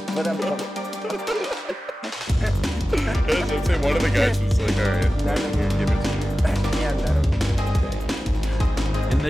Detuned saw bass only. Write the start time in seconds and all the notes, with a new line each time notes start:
2.29 G1
2.81 G1
3.66 G1
5.02 G1
5.53 G1
6.39 G1
6.73 G1
7.75 G#1
8.26 G#1
9.11 G#1